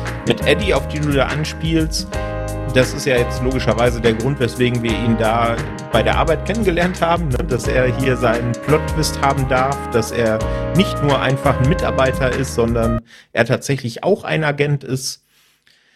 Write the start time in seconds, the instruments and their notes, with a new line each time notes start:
Already playing: fingered electric bass A#1, analog synth pad C#3 G#3 D#4 C5, grand piano G#3 C#4 D#4 A#4
0.07 clap, closed hi-hat, shaker
0.27 closed hi-hat
0.40 fingered electric bass D#2, grand piano G#3 C#4 D#4 C5, shaker
0.61 kick, closed hi-hat, shaker
0.76 closed hi-hat, shaker
0.96 closed hi-hat
1.03 closed hi-hat
1.10 kick, high conga, shaker
1.30 clap, closed hi-hat, shaker
1.45 closed hi-hat, shaker
1.65 kick, shaker
1.80 kick, shaker
1.99 closed hi-hat, high conga, shaker
2.12 fingered electric bass G#1, grand piano G#3 D#4 G4 C5, analog synth pad G4, kick, closed hi-hat, shaker
2.48 closed hi-hat, shaker
2.69 shaker
2.83 clap, closed hi-hat, shaker
3.02 closed hi-hat
3.16 fingered electric bass C2, grand piano G#3 D#4 G4 C5, shaker
3.37 kick, closed hi-hat, shaker
3.51 closed hi-hat, shaker
3.71 closed hi-hat
3.78 closed hi-hat
3.86 kick, shaker
4.06 clap, closed hi-hat, high conga, shaker
4.20 closed hi-hat, shaker
4.41 shaker
4.55 shaker
4.75 closed hi-hat, shaker
4.88 fingered electric bass G#1, grand piano G#3 D#4 G4 A#4, kick, closed hi-hat, shaker
5.24 closed hi-hat, shaker
5.45 shaker
5.58 clap, closed hi-hat, low conga, shaker
5.79 closed hi-hat
5.91 fingered electric bass C2, grand piano G#3 D#4 G4 C5, shaker
6.13 kick, closed hi-hat, shaker
6.28 closed hi-hat, shaker
6.47 closed hi-hat
6.55 closed hi-hat
6.62 kick, high conga, shaker
6.82 clap, closed hi-hat, shaker
6.96 closed hi-hat, shaker
7.16 fingered electric bass D#2, kick, shaker
7.31 kick, shaker
7.50 closed hi-hat, high conga, shaker
7.64 fingered electric bass A#1, grand piano G#3 C#4 D#4 C#5, analog synth pad C#4, kick, closed hi-hat, shaker
7.94 flugelhorn F5
8.00 flugelhorn D#5, closed hi-hat, shaker
8.20 shaker
8.34 flugelhorn C#5, clap, closed hi-hat, shaker
8.54 closed hi-hat
8.68 fingered electric bass D#2, grand piano G#3 C#4 D#4 C5, flugelhorn A#4, shaker
8.89 kick, closed hi-hat, shaker
9.03 closed hi-hat, shaker
9.23 closed hi-hat
9.30 closed hi-hat
9.38 flugelhorn G#4, kick, shaker
9.57 clap, closed hi-hat, high conga, shaker
9.72 closed hi-hat, shaker
9.92 shaker
10.07 flugelhorn C#5, shaker
10.26 closed hi-hat, shaker
10.40 fingered electric bass A#1, grand piano G#3 C#4 D#4 A#4, kick, closed hi-hat, shaker
10.75 flugelhorn D#5, closed hi-hat, shaker
10.96 shaker
11.10 flugelhorn C#5, clap, closed hi-hat, shaker
11.30 closed hi-hat
11.43 fingered electric bass D#2, grand piano G#3 C#4 D#4 C5, flugelhorn C5, shaker
11.64 kick, closed hi-hat, shaker
11.79 closed hi-hat, shaker
11.99 closed hi-hat
12.06 closed hi-hat
12.13 kick, high conga, shaker
12.33 clap, closed hi-hat, shaker
12.48 closed hi-hat, shaker
12.68 kick, shaker
12.83 flugelhorn D#5, kick, shaker